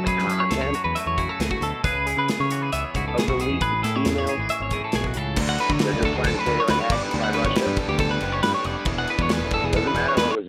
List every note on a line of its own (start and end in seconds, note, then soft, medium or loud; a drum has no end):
0.00 0.25 F#3 medium
0.00 0.96 A3 medium
0.06 1.40 F#2 medium
0.06 0.75 G#4 medium
0.06 0.28 B4 medium
0.06 kick loud
0.06 closed hi-hat medium
0.19 snare soft
0.27 0.48 F#3 medium
0.27 0.40 A4 medium
0.27 closed hi-hat medium
0.31 1.18 E4 medium
0.40 0.52 C#5 medium
0.51 0.71 C#2 medium
0.51 0.61 A4 medium
0.51 snare loud
0.51 closed hi-hat medium
0.61 0.84 C#5 medium
0.74 1.82 F#3 medium
0.74 1.85 F#4 medium
0.74 closed hi-hat medium
0.84 0.95 E2 medium
0.84 0.96 B4 medium
0.95 1.85 A3 medium
0.95 1.07 E5 medium
0.95 closed hi-hat medium
1.06 1.26 E2 medium
1.06 1.18 C#5 medium
1.18 1.61 C#3 medium
1.18 2.07 E4 medium
1.18 1.29 F#4 medium
1.18 kick medium
1.18 closed hi-hat medium
1.29 1.40 A4 medium
1.40 1.50 C#2 medium
1.40 1.62 A2 medium
1.40 1.51 G#4 medium
1.40 snare loud
1.40 closed hi-hat medium
1.51 1.62 F#4 medium
1.51 kick medium
1.61 1.72 D2 medium
1.61 1.83 B2 medium
1.61 1.84 A4 medium
1.61 closed hi-hat medium
1.84 2.14 C#2 loud
1.84 2.51 C#3 medium
1.84 2.51 G#4 medium
1.84 2.07 B4 loud
1.84 kick loud
1.84 closed hi-hat medium
2.07 2.96 E4 medium
2.07 2.18 G#4 medium
2.07 closed hi-hat medium
2.17 2.27 C#3 medium
2.17 2.29 B4 medium
2.28 2.40 G#4 medium
2.28 snare loud
2.28 closed hi-hat medium
2.40 2.69 C#3 medium
2.40 2.62 C#5 medium
2.50 4.27 E3 medium
2.50 2.62 F#4 medium
2.50 closed hi-hat medium
2.62 3.61 G#4 medium
2.62 2.72 B4 medium
2.72 2.83 C#2 medium
2.72 3.59 B3 medium
2.72 2.85 E5 medium
2.72 closed hi-hat medium
2.85 2.96 C#5 medium
2.94 3.14 C#2 loud
2.94 3.59 G#2 medium
2.94 3.60 E4 medium
2.94 3.07 F#4 medium
2.94 kick medium
2.94 closed hi-hat medium
3.08 3.18 A4 medium
3.18 3.39 C#3 medium
3.18 3.29 G#4 medium
3.18 snare loud
3.18 closed hi-hat medium
3.28 3.48 B1 medium
3.28 3.41 F#4 medium
3.28 kick medium
3.39 3.61 B2 medium
3.39 3.62 G#4 medium
3.39 closed hi-hat medium
3.49 3.60 E2 medium
3.61 3.84 A1 loud
3.61 4.72 A2 medium
3.61 4.28 G#4 medium
3.61 3.83 B4 loud
3.61 kick loud
3.61 closed hi-hat medium
3.83 4.03 A2 medium
3.83 4.72 E4 medium
3.83 3.96 A4 medium
3.83 snare soft
3.83 closed hi-hat medium
3.96 4.08 C#5 medium
4.05 4.25 E2 medium
4.05 4.18 A4 medium
4.05 snare loud
4.05 closed hi-hat medium
4.18 4.39 C#5 medium
4.27 5.38 E3 medium
4.27 5.36 G#4 medium
4.27 closed hi-hat medium
4.38 4.48 G#1 medium
4.38 4.50 B4 medium
4.49 5.36 C#4 medium
4.49 4.61 E5 medium
4.49 closed hi-hat medium
4.60 4.80 G#1 medium
4.60 4.73 C#5 medium
4.71 5.36 A2 medium
4.71 5.36 E4 medium
4.71 4.83 G#4 medium
4.71 kick medium
4.71 closed hi-hat medium
4.84 4.95 A4 medium
4.92 5.14 B1 medium
4.92 5.16 B2 medium
4.92 5.07 G#4 medium
4.92 snare loud
4.92 closed hi-hat medium
5.04 5.17 F#4 medium
5.04 kick medium
5.14 5.36 C#2 medium
5.14 5.38 C#3 medium
5.14 5.38 A4 medium
5.14 closed hi-hat medium
5.36 5.56 D2 loud
5.36 5.79 D3 medium
5.36 5.81 F#3 medium
5.36 5.61 A3 medium
5.36 5.61 D4 loud
5.36 5.58 F#4 loud
5.36 kick loud
5.36 crash loud
5.36 crash medium
5.49 5.60 F#5 medium
5.58 5.81 A3 medium
5.58 5.83 D4 medium
5.58 5.83 F#4 medium
5.58 5.72 B4 medium
5.58 crash medium
5.69 5.95 D3 medium
5.69 5.82 C#5 medium
5.69 kick medium
5.79 6.68 D3 medium
5.79 6.66 F#3 medium
5.79 6.47 A3 loud
5.79 6.04 B4 medium
5.79 snare loud
5.79 crash loud
5.83 6.47 D4 loud
5.83 6.45 F#4 loud
5.93 6.12 D2 loud
6.02 6.17 A4 medium
6.02 kick loud
6.02 crash medium
6.14 6.33 D2 medium
6.14 6.26 G#4 medium
6.24 6.39 A4 loud
6.24 kick loud
6.24 crash loud
6.39 6.59 B4 medium
6.46 6.57 D2 loud
6.46 6.68 A3 medium
6.46 6.70 D4 medium
6.46 6.69 F#4 medium
6.46 crash medium
6.60 6.70 C#5 medium
6.67 6.79 D2 loud
6.67 6.89 F#3 medium
6.67 6.89 A3 medium
6.67 6.91 D4 medium
6.67 6.90 F#4 medium
6.67 6.80 B4 medium
6.67 snare loud
6.67 crash medium
6.81 6.91 C#5 medium
6.90 7.00 G1 loud
6.90 7.13 B3 medium
6.90 7.15 D4 loud
6.90 7.15 G4 medium
6.90 7.03 D5 medium
6.90 kick loud
6.90 crash loud
6.94 7.11 G3 medium
7.03 7.13 B4 medium
7.11 7.42 D2 loud
7.11 7.55 G3 medium
7.11 7.37 B3 medium
7.11 crash medium
7.15 7.35 D4 loud
7.15 7.33 G4 medium
7.24 7.34 F#5 medium
7.33 7.58 D4 medium
7.33 7.58 G4 medium
7.33 7.45 B4 medium
7.33 crash medium
7.37 7.57 B3 medium
7.44 7.54 G1 medium
7.44 7.56 C#5 medium
7.44 kick medium
7.55 8.41 G3 loud
7.55 8.22 B3 loud
7.55 8.22 D4 loud
7.55 8.20 G4 loud
7.55 7.78 B4 medium
7.55 snare loud
7.55 crash medium
7.67 7.76 G2 medium
7.76 7.89 A4 medium
7.76 kick medium
7.76 crash medium
7.88 8.17 D2 loud
7.88 8.00 G4 medium
7.98 8.11 A4 loud
7.98 kick loud
7.98 crash medium
8.11 8.32 B4 medium
8.20 8.41 F#1 loud
8.20 8.43 B3 medium
8.20 8.43 D4 medium
8.20 8.44 G4 medium
8.20 crash medium
8.32 8.42 C#5 medium
8.43 8.53 G2 loud
8.43 8.85 G3 medium
8.43 8.65 B3 medium
8.43 8.64 D4 medium
8.43 8.62 G4 medium
8.43 8.54 B4 medium
8.43 snare loud
8.43 crash medium
8.54 8.65 C#5 medium
8.63 8.75 F1 loud
8.63 8.86 B3 medium
8.63 8.86 D4 medium
8.63 8.85 G4 medium
8.63 8.77 D5 medium
8.63 crash medium
8.77 8.87 B4 medium
8.85 9.05 E1 loud
8.85 9.28 E3 medium
8.85 9.10 B3 loud
8.85 9.08 D4 loud
8.85 9.07 G#4 loud
8.85 kick loud
8.85 crash medium
8.99 9.09 F#5 medium
9.07 9.29 B3 medium
9.07 9.31 D4 medium
9.07 9.32 G#4 medium
9.07 9.21 B4 medium
9.07 crash medium
9.19 9.41 E2 medium
9.19 9.32 C#5 medium
9.19 kick medium
9.29 10.15 E3 medium
9.29 9.97 B3 medium
9.29 9.95 D4 loud
9.29 9.93 G#4 loud
9.29 9.53 B4 medium
9.29 snare loud
9.29 crash medium
9.40 9.59 E1 loud
9.51 9.65 A4 medium
9.51 kick medium
9.51 crash medium
9.62 9.82 E1 loud
9.62 9.75 G#4 medium
9.73 9.86 A4 loud
9.73 kick loud
9.73 crash medium
9.87 10.08 B4 medium
9.94 10.05 E1 loud
9.94 10.17 B3 medium
9.94 10.17 D4 medium
9.94 10.18 G#4 medium
9.94 crash medium
10.08 10.18 C#5 medium
10.16 10.27 E2 loud
10.16 10.35 E3 medium
10.16 10.35 B3 medium
10.16 10.35 D4 medium
10.16 10.35 G#4 loud
10.16 10.31 B4 loud
10.16 snare loud
10.16 crash medium
10.31 10.35 C#5 medium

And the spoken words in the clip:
the content of the leaked emails? They're just trying to say they were hacked by Russia. Doesn't matter what was